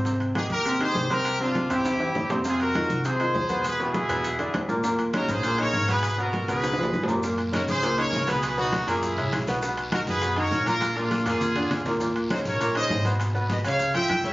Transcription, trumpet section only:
X:1
M:4/4
L:1/8
Q:1/4=201
K:Abmix
V:1 name="Trumpet section"
z2 [EA] [=GB]2 [Ac]2 [GB]- | [=GB] [=DF]2 [=EG]4 z | [FA] [GB]3 [Ac]4 | [^G=B] [=EG]6 z |
z2 [GB] [Ac]2 [Bd]2 [A_c]- | [A_c] [GB]2 [Ac]4 z | z2 [GB] [Ac]2 [Bd]2 [A_c]- | [A_c] [EG]2 [_FA]4 z |
z2 [^FB] [^G=B]2 [_B^c]2 [=FB]- | [FB] [=DF]2 [FA]4 z | z2 [Gc] [Bd]2 [ce]2 [Ac] | z2 [_ce] [df]2 [=e=g]2 [de] |]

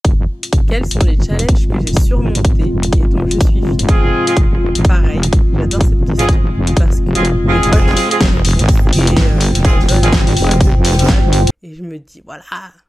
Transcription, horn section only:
X:1
M:4/4
L:1/16
Q:"Swing 16ths" 1/4=125
K:Fm
V:1 name="Horn section"
z16 | z16 | [A,CFA]3 [A,CFA] z12 | z3 [A,CFA] z6 z [A,CFA] z2 [A,CFA]2 |
[A,CFA]3 [A,CFA] z12 | [A,CFA] z2 [A,CFA] z12 |]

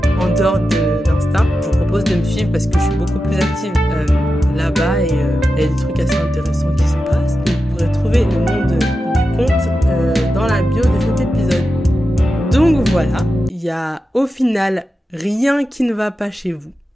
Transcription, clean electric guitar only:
X:1
M:4/4
L:1/8
Q:1/4=89
K:Dmix
V:1 name="Clean electric guitar"
[A,DFc]3 [DFc] [A,DFc]4 | [B,,G,D]4 [B,,G,DF]3 [C,E,D]- | [C,E,D]4 [E,B,D]3 [E,B,D] | [A,,G,CE]3 [G,CE] [A,,G,CE]4 |
[A,,F,CD]4 [A,,F,CD]4 |]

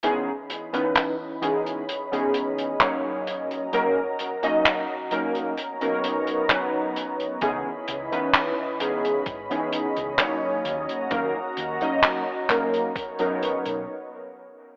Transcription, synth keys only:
X:1
M:4/4
L:1/16
Q:1/4=65
K:C#dor
V:1 name="Synth keys"
[E,B,CDG] z2 [E,B,CDB]2 z [E,B,CDG]2 z [E,B,CDG]3 [F,A,CDc]4 | [F,A,CDA] z2 [F,A,CDd]2 z [F,A,CDA]2 z [F,B,CDA]3 [F,B,CDB]4 | [E,B,CDG] z2 [E,B,CDB]2 z [E,B,CDG]2 z [E,B,CDG]3 [F,A,CDc]4 | [F,A,CDA] z2 [F,A,CDd]2 z [F,A,CDA]2 z [F,B,CDA]3 z4 |]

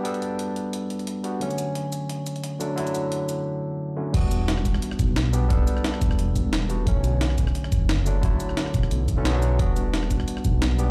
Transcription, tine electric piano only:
X:1
M:4/4
L:1/16
Q:"Swing 16ths" 1/4=176
K:Edor
V:1 name="Tine electric piano"
[G,B,DA]12- [G,B,DA]2 [G,B,DF]2 | [D,F,A,C]12- [D,F,A,C]2 [D,F,A,D]2 | [D,F,A,E]12- [D,F,A,E]2 [D,F,A,C]2 | [G,B,DF]12- [G,B,DF]2 [G,B,DG]2 |
[G,B,DA]12- [G,B,DA]2 [G,B,DF]2 | [D,F,A,C]12- [D,F,A,C]2 [D,F,A,D]2 | [D,F,A,E]8- [D,F,A,E]3 [D,F,A,C] [D,F,A,B,] [D,F,A,D]3 | [G,B,DF]12- [G,B,DF]2 [G,B,DG]2 |]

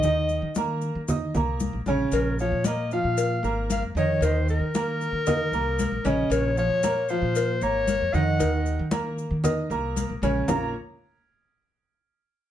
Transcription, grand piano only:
X:1
M:4/4
L:1/8
Q:1/4=115
K:Bbm
V:1 name="Grand piano"
[E,Ee]2 [B,Bb]2 [Eee'] [B,Bb]2 [D,Dd]- | [D,Dd] [F,Ff] [B,Bb] [F,Ff]2 [B,Bb]2 [E,Ee] | [E,Ee]2 [B,Bb]2 [Eee'] [B,Bb]2 [D,Dd]- | [D,Dd] [F,Ff] [B,Bb] [F,Ff]2 [B,Bb]2 [E,Ee] |
[E,Ee]2 [B,Bb]2 [Eee'] [B,Bb]2 [D,Dd] | [B,FBdfb] z6 z |]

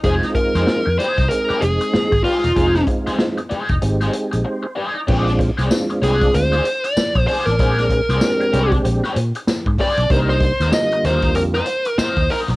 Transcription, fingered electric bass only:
X:1
M:4/4
L:1/16
Q:"Swing 16ths" 1/4=96
K:Bbmix
V:1 name="Fingered electric bass" clef=bass
F,,, z2 F,, z F,, z C,, z2 F,,, z2 A,,, z =E,,, | F,,,2 z4 z F,,, A,,,2 z B,,, z4 | B,,,3 C,, z2 C,,2 D,,2 z3 B,,, z =A,,, | B,,,3 C,, z2 C,,2 B,,, z B,, z2 A,, z =B,,, |
C,,3 E,, z2 E,,2 F,,2 z3 E,, z =B,,, |]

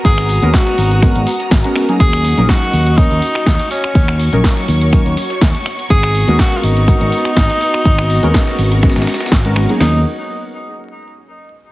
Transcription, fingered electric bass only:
X:1
M:4/4
L:1/16
Q:"Swing 16ths" 1/4=123
K:Ebm
V:1 name="Fingered electric bass" clef=bass
A,,,3 E,, z2 A,,,3 A,,, z2 A,,, z3 | E,,3 B,,, z2 E,,3 E,, z2 E,, z3 | E,,3 B,,, z2 E,,3 E,, z2 E,, z3 | A,,,3 E,, z2 A,,,3 A,,, z2 A,,, z3 |
A,,,3 E,, z2 A,,,3 A,,, z2 A,,,3 z | E,,2 z12 z2 |]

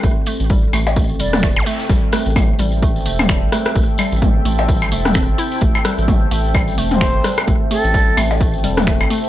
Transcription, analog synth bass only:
X:1
M:4/4
L:1/16
Q:"Swing 16ths" 1/4=129
K:Am
V:1 name="Analog synth bass" clef=bass
A,,, z2 A,,,2 z A,,,4 E,,,3 A,,, z2 | A,,, z2 A,,,2 z A,,,4 E,,,3 A,,, z2 | A,,, z2 A,,,2 z A,,,4 E,,,3 A,,, z2 | A,,, z2 A,,,2 z A,,,4 E,,,3 A,,, z2 |
A,,, z2 A,,,2 z A,,,4 E,,,3 A,,, z2 |]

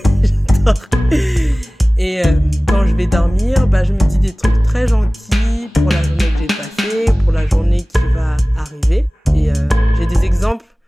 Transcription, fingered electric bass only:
X:1
M:4/4
L:1/16
Q:"Swing 16ths" 1/4=68
K:G
V:1 name="Fingered electric bass" clef=bass
G,,,2 G,,, z B,,,3 z3 D,,2 A,,,2 F,,,2 | G,,,2 G,,, z A,,,3 z3 D,,2 z4 | G,,,2 G,,, z B,,,3 z3 D,,2 A,,,2 F,,,2 |]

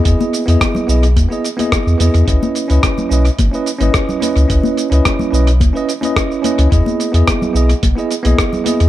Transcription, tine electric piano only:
X:1
M:4/4
L:1/16
Q:1/4=108
K:C#m
V:1 name="Tine electric piano"
[B,EGd]3 [B,EGd]3 [B,EGd] z2 [B,EGd] z [B,EGd]3 [B,EGd]2 | [CEBd]3 [CEBd]3 [CEBd] z2 [CEBd] z [CEBd]3 [CEBd]2 | [CEBd]3 [CEBd]3 [CEBd] z2 [CEBd] z [CEBd]3 [CEBd]2 | [B,EGd]3 [B,EGd]3 [B,EGd] z2 [B,EGd] z [B,EGd]3 [B,EGd]2 |]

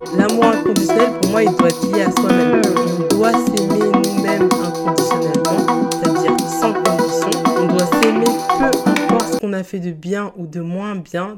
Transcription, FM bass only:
X:1
M:4/4
L:1/16
Q:"Swing 16ths" 1/4=128
K:Em
V:1 name="FM bass" clef=bass
z E,,, z E,,, z2 E,,, z3 B,,, z2 E,,, z E,,, | z E,,, z E,,, z2 E,,, z3 B,,, z2 E,,, z E,,, | z E,,, z E,,, z2 E,,, z3 B,,, z2 E,,, z E,,, | z E,,, z E,,, z2 E,,, z3 E,, D,,, z3 E,,, |
z E,,, z E,,, z2 E,,, z3 B,,, z2 E,,, z E,,, |]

